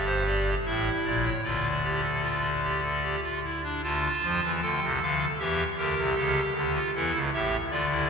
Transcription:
Already playing: G1 G2 G4
0.07 C5
0.26 D5
0.65 A1 A2 E4 E5
1.05 A#1 A#2 D5
1.24 C#5
1.44 D2 D3 F4 D5
1.83 G4
2.03 A4
2.22 F4
2.63 G4
2.83 A4
3.03 G4
3.23 F4
3.44 E4
3.63 D4
3.83 D2 D3 F4 A5
4.23 F2 F3
4.43 E2 E3
4.62 D2 D3 A4 G5
4.82 C2 C3
5.01 D2 D3 F5
5.39 E2 E3 G4 E5
5.77 D2 D3 G4 A#4
5.97 C2 C3
6.16 C#2 C#3 A4
6.55 D2 D3 G4
6.74 F4
6.95 E2 E3 E4 A4
7.13 C#2 C#3
7.33 A1 A2 G4 E5
7.71 D2 D3 F4 D5
7.90 E4

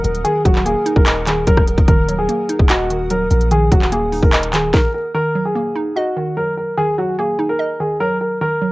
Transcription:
Already playing: D#3 F#3 D#4 A#4 D#5 F#5 D#6
0.04 D#1 A#4, closed hi-hat, open hi-hat
0.15 closed hi-hat
0.24 D#3 G#4, closed hi-hat
0.45 D#1 F#3 F#4, kick, closed hi-hat
0.55 clap
0.65 A#3 G#4, closed hi-hat
0.86 D#4, closed hi-hat
0.96 D#1 A#4, kick
1.06 D#5, clap, closed hi-hat
1.27 D#3 G#4, clap, closed hi-hat
1.47 D#1 F#3 A#4, kick, closed hi-hat
1.57 D#1, kick, cross-stick
1.68 closed hi-hat
1.78 D#1, kick, closed hi-hat
1.88 D#1 D#3 A#4 F#5 D#6, kick, closed hi-hat
2.08 F#3, closed hi-hat
2.19 G#4
2.29 A#3, closed hi-hat
2.49 D#4, closed hi-hat
2.59 D#1, kick
2.69 F#4 D#5, clap, closed hi-hat
2.90 D#3, closed hi-hat
3.10 F#3 A#4, closed hi-hat
3.30 A#1 A#4, closed hi-hat, open hi-hat
3.41 closed hi-hat
3.51 D#3 G#4, closed hi-hat
3.71 D#1 F#3 F#4, kick, closed hi-hat
3.82 clap
3.92 A#3 G#4, closed hi-hat
4.12 D#4, open hi-hat
4.23 D#1 A#4, kick
4.33 D#5, clap, closed hi-hat
4.43 closed hi-hat
4.53 D#3 G#4, clap, closed hi-hat
4.74 A#4, kick, snare
4.94 A#4
5.14 D#3 A#4
5.35 F#3
5.45 G#4
5.55 A#3
5.76 D#4
5.96 F#4 D#5
6.17 D#3
6.37 F#3 A#4
6.57 A#4
6.77 D#3 G#4
6.98 F#3 F#4
7.19 A#3 G#4
7.39 D#4
7.49 A#4
7.59 D#5
7.80 D#3 G#4
8.00 F#3 A#4
8.21 A#4
8.41 D#3 A#4
8.62 F#3

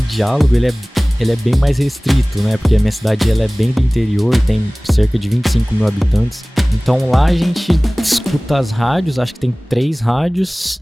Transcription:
0.13 open hi-hat, tambourine, shaker
0.27 closed hi-hat, shaker
0.41 kick, tambourine, shaker
0.54 closed hi-hat, shaker
0.69 open hi-hat, tambourine, shaker
0.83 closed hi-hat, shaker
0.96 kick, snare, clap, tambourine, shaker
1.11 closed hi-hat, shaker
1.25 open hi-hat, tambourine, shaker
1.39 closed hi-hat, shaker
1.53 kick, tambourine, shaker
1.67 closed hi-hat, shaker
1.81 open hi-hat, tambourine, shaker
1.95 closed hi-hat, shaker
2.09 kick, snare, clap, tambourine, shaker
2.23 closed hi-hat, shaker
2.37 open hi-hat, tambourine, shaker
2.51 closed hi-hat, shaker
2.65 kick, tambourine, shaker
2.79 closed hi-hat, shaker
2.93 open hi-hat, tambourine, shaker
3.07 closed hi-hat, shaker
3.21 kick, snare, clap, tambourine, shaker
3.35 closed hi-hat, shaker
3.49 open hi-hat, tambourine, shaker
3.63 closed hi-hat, shaker
3.77 kick
3.91 closed hi-hat
4.19 closed hi-hat
4.33 kick, snare, clap
4.47 closed hi-hat
4.75 closed hi-hat
4.89 kick
5.03 closed hi-hat
5.32 closed hi-hat
5.45 kick, snare, clap
5.60 closed hi-hat
5.87 closed hi-hat
6.02 kick
6.16 closed hi-hat
6.43 closed hi-hat
6.58 kick, snare, clap
6.72 closed hi-hat
7.00 closed hi-hat
7.14 kick, snare
7.28 snare, closed hi-hat
7.42 snare
7.56 snare, closed hi-hat
7.70 kick, snare
7.84 snare, closed hi-hat
7.98 snare
8.12 snare, closed hi-hat
8.26 snare, open hi-hat

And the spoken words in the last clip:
diálogo ele é ele é bem mais restrito, né? Porque a minha cidade ela é bem do interior, tem cerca de 25 mil habitantes. Então lá a gente escuta as rádios, acho que tem três rádios